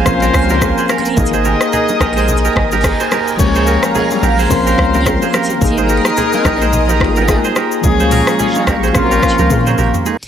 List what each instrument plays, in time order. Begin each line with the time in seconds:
Already playing: kora F4 G#4 A#4 C5, analog synth pad F5 G#5
0.03 sub bass A#1, tine electric piano F3 A#3 C4 C#4, horn section C#4 F4 C5, analog synth pad A#4 C6, kick, cross-stick, low conga, shaker
0.08 tine electric piano A#4
0.22 kora G4 A#4, shaker
0.34 sub bass C#2, kick, cross-stick, shaker
0.49 kora G4 A#4, low bongo, shaker
0.61 kick, cross-stick, high bongo, shaker
0.78 kora G#4 C5, shaker
0.89 kora G4 A#4, cross-stick, low bongo, shaker
1.05 shaker
1.15 sub bass G#1, tine electric piano A#3 D#4, horn section G#4 A#4 D#5, analog synth pad D#5 G#5 D#6, kick, low conga, shaker
1.20 tine electric piano G#4
1.33 kora G#4 C5, shaker
1.45 kora G4 A#4, shaker
1.61 cross-stick, shaker
1.73 kora D#4 G#4, high bongo, low conga, shaker
1.88 low bongo, shaker
2.00 sub bass A#1, kora G4 A#4, kick, cross-stick, low bongo, shaker
2.17 kora G#4 C5, shaker
2.28 low conga, shaker
2.45 kora G4 A#4, shaker
2.56 sub bass G#1, kick, cross-stick
2.72 kora G4 A#4, low bongo, shaker
2.84 kick, cross-stick, high bongo, shaker
3.00 kora G#4 C5, shaker
3.11 kora G4 A#4, cross-stick, low bongo, shaker
3.27 shaker
3.37 sub bass C#2, tine electric piano F3 G#3 A#3 C#4, horn section G#4 A#4 C#5, analog synth pad F5 A#5, kick, low conga, shaker
3.42 tine electric piano G4
3.48 tine electric piano G#4
3.55 kora G#4 C5, shaker
3.67 kora G4 A#4, shaker
3.83 cross-stick, shaker
3.95 kora F4 G#4, high bongo, low conga, shaker
4.11 low bongo, shaker
4.22 sub bass A#1, kora G4 A#4, low bongo, shaker
4.39 kora G#4 C5, shaker
4.48 sub bass A#1, tine electric piano F3 A#3 C4 C#4, horn section C#4 F4 C5, analog synth pad C6, kick, low conga, shaker
4.53 tine electric piano A#4
4.67 kora G4 A#4, shaker
4.78 sub bass C#2, kick, cross-stick
4.94 kora G4 A#4, low bongo, shaker
5.06 kick, cross-stick, high bongo, shaker
5.22 kora G#4 C5, shaker
5.33 kora G4 A#4, cross-stick, low bongo, shaker
5.50 shaker
5.59 sub bass G#1, tine electric piano A#3 D#4, horn section D#4 A#4, analog synth pad G#4 D#5 A#5 D#6, kick, low conga, shaker
5.64 tine electric piano G#4
5.78 kora G#4 C5, shaker
5.89 kora G4 A#4, shaker
6.05 cross-stick, shaker
6.17 kora D#4 G#4, high bongo, low conga, shaker
6.33 low bongo, shaker
6.45 sub bass A#1, kora G4 A#4, kick, cross-stick, low bongo, shaker
6.61 kora G#4 C5, shaker
6.73 low conga, shaker
6.89 kora G4 A#4, shaker
6.99 sub bass G#1, tine electric piano A#3 D#4 F4, kick, cross-stick
7.16 kora G4 A#4, low bongo, shaker
7.28 kick, cross-stick, high bongo, shaker
7.44 kora G#4 C5, shaker
7.56 kora G4 A#4, cross-stick, low bongo, shaker
7.72 shaker
7.81 sub bass C#2, tine electric piano F3 G#3 A#3 C#4, horn section C#4 F4 G#4, analog synth pad F5 A#5 C#6, kick, low conga, shaker
7.86 tine electric piano G#4
8.00 kora G#4 C5, shaker
8.11 kora G4 A#4, mid tom, open hi-hat, shaker
8.27 cross-stick, shaker
8.39 kora F4 G#4, high bongo, low conga, shaker
8.55 low bongo, shaker
8.67 sub bass A#1, kora G4 A#4, kick, cross-stick, low bongo, shaker
8.83 kora G#4 C5, shaker
8.92 sub bass A#1, tine electric piano F3 A#3 C4 C#4, horn section F3 C#4 F4, analog synth pad A#4 C6, kick, cross-stick, low conga, shaker
8.97 tine electric piano G#4
9.04 tine electric piano A#4
9.11 kora G4 A#4, shaker
9.22 kick, cross-stick, shaker
9.38 sub bass C#2, kora G4 A#4, low bongo, shaker
9.50 sub bass A#2, kick, high tom, high bongo, shaker
9.67 kora G#4 C5, shaker
9.78 sub bass A#1, kora G4 A#4, mid tom, low bongo, shaker
9.94 floor tom, shaker
10.03 tine electric piano G#3 A#3 D#4, analog synth pad G#3 D#4 A#4 D#5, kora D#4 G#4, shaker
10.08 tine electric piano A4